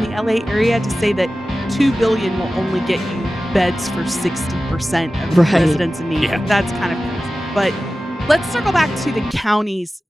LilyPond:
<<
  \new Staff \with { instrumentName = "Transistor combo organ" } { \time 4/4 \key c \dorian \tempo 4 = 103 << { bes'8. c''2~ c''8 bes'8.~ | bes'16 c''2.~ c''8.~ | c''16 d''2. bes'8.~ | bes'16 c''2.~ c''8. | } \\ { <d' g'>8. <c' g'>2~ <c' g'>8 <bes f'>8.~ | <bes f'>16 <c' g'>2.~ <c' g'>8.~ | <c' g'>2.~ <c' g'>16 <bes f'>8.~ | <bes f'>16 <c' g'>2.~ <c' g'>8. | } >> }
  \new Staff \with { instrumentName = "Overdriven electric guitar" } { \clef bass \time 4/4 \key c \dorian r8. <c g>16 <c g>8 <f c'>16 r8. <c g>16 <c g>16 <c g>16 <bes, f bes>8.~ | <bes, f bes>16 <ees bes ees'>8. <g d'>16 <c g>16 <bes, f bes>8 <ees bes ees'>8 <c g c'>8 <bes, f>16 <c g c'>8. | r8. <c g>16 <c g>8 <f c'>16 r8. <c g>16 <c g>16 <c g>16 <bes, f bes>8.~ | <bes, f bes>16 <ees bes ees'>8. <g d'>16 <c g>16 r8 <bes, f bes>8. <c g c'>4 <ees bes>16 | }
  \new Staff \with { instrumentName = "Picked electric bass" } { \clef bass \time 4/4 \key c \dorian r8. c,16 c,8 f,16 r8. c,16 c,16 c,16 bes,,8.~ | bes,,16 ees,8. g,16 c,16 bes,,8 ees,8 c,8 bes,,16 c,8. | r8. c,16 c,8 f,16 r8. c,16 c,16 c,16 bes,,8.~ | bes,,16 ees,8. g,16 c,16 r8 bes,,8. c,4 ees,16 | }
  \new DrumStaff \with { instrumentName = "Drums" } \drummode { \time 4/4 <bd cymr>8 cymr16 bd16 <cymr sn>8 <bd cymr>8 cymr8 <bd cymr>8 <cymr sn>16 bd16 cymr8 | <bd cymr>16 bd16 <cymr sn>8 <cymr sn>8 <bd cymr>8 <bd cymr>8 cymr8 sn16 tommh16 toml16 tomfh16 | <bd cymr>8 cymr16 bd16 <cymr sn>8 <bd cymr>8 cymr8 <bd cymr>8 <cymr sn>16 bd16 cymr8 | <bd cymr>16 bd16 cymr8 <cymr sn>8 cymr8 <bd cymr>8 cymr16 bd16 <cymr sn>8 cymr16 bd16 | }
>>